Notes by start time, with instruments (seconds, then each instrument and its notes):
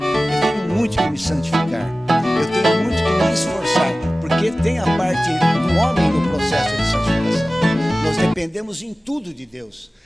Already playing: steel-string acoustic guitar C#3
0.01 fiddle F#4 D5
0.14 upright bass D2, steel-string acoustic guitar D3, fiddle A4 E5
0.28 fiddle A4 F#5
0.41 steel-string acoustic guitar D3 A3 D4 F#4, mandolin A3 F#4 D5 A5, five-string banjo A3 D4 F#4, fiddle A4 E5
0.69 upright bass A1, steel-string acoustic guitar G#2
0.97 steel-string acoustic guitar F#2, mandolin A3 F#4 D5 A5, five-string banjo A3 D4 F#4
1.25 upright bass E2, steel-string acoustic guitar E2
1.52 steel-string acoustic guitar E3 G#3 B3 E4, mandolin B3 E4 B4 G#5, five-string banjo B3 E4
1.67 steel-string acoustic guitar B3 E4
1.80 upright bass B1, steel-string acoustic guitar B2
2.08 steel-string acoustic guitar E3 G#3 B3 E4, mandolin B3 E4 B4 G#5, five-string banjo B3 E4
2.22 steel-string acoustic guitar B3 E4, fiddle F#4 D5
2.36 upright bass A1, steel-string acoustic guitar A2, fiddle A4 E5
2.50 fiddle A4 G5
2.64 steel-string acoustic guitar E3 A3 C#4 E4, mandolin A3 E4 C#5 A5, five-string banjo A3 C#4 E4, fiddle A4 E5
2.78 steel-string acoustic guitar C#4 E4
2.91 upright bass E2, steel-string acoustic guitar E2, fiddle A4 E5
3.05 fiddle F#4 D5
3.19 steel-string acoustic guitar E3 A3 C#4 E4, mandolin A3 E4 C#5 A5, five-string banjo A3 C#4 E4, fiddle E4 C#5
3.47 upright bass B1, steel-string acoustic guitar B2
3.61 fiddle D#4 B4
3.74 steel-string acoustic guitar F#3 B3 D#4 F#4, mandolin B3 F#4 D#5 B5, five-string banjo B3 D#4 F#4
3.89 steel-string acoustic guitar D#4 F#4
4.02 upright bass E2, steel-string acoustic guitar E2
4.30 steel-string acoustic guitar E3 G#3 B3 E4, mandolin B3 E4 B4 G#5, five-string banjo B3 E4
4.44 steel-string acoustic guitar B3 E4
4.58 upright bass E2, steel-string acoustic guitar E2
4.85 steel-string acoustic guitar E3 G#3 B3 E4, mandolin B3 E4 B4 G#5
4.99 steel-string acoustic guitar B3 E4
5.13 upright bass B1, steel-string acoustic guitar B2, fiddle G#5
5.28 fiddle F#5
5.40 steel-string acoustic guitar E3 G#3 B3 E4, mandolin B3 E4 B4 G#5, fiddle E5
5.55 steel-string acoustic guitar B3 E4, fiddle D5
5.68 upright bass E2, steel-string acoustic guitar E2, fiddle E5
5.83 fiddle D5
5.96 upright bass D2, steel-string acoustic guitar E3 G#3 B3 E4, mandolin B3 E4 B4 G#5, fiddle C#5
6.10 steel-string acoustic guitar B3 E4, fiddle C5
6.24 upright bass C#2, steel-string acoustic guitar F#2, fiddle B4
6.38 fiddle G#4
6.51 upright bass B1, steel-string acoustic guitar G#2, mandolin B3 E4 B4 G#5, fiddle F#5
6.66 fiddle D#5
6.79 upright bass A1, steel-string acoustic guitar A2, fiddle E5
6.93 fiddle D5
7.06 steel-string acoustic guitar E3 A3 C#4 E4, mandolin A3 E4 C#5 A5, fiddle C#5
7.22 fiddle B4
7.34 upright bass E1, steel-string acoustic guitar E2, fiddle C#5
7.49 fiddle B4
7.61 steel-string acoustic guitar E3 A3 C#4 E4, mandolin A3 E4 C#5 A5, fiddle A4
7.76 steel-string acoustic guitar C#4 E4, fiddle G#4
7.89 upright bass A1, steel-string acoustic guitar A2, fiddle A4
8.04 fiddle G#4
8.17 upright bass A1, steel-string acoustic guitar E3 A3 C#4 E4, mandolin A3 E4 C#5 A5, fiddle F#4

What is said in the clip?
Eu tenho muito que me santificar. Eu tenho muito que me esforçar, porque tem a parte do homem no processo de santificação. Nós dependemos em tudo de Deus,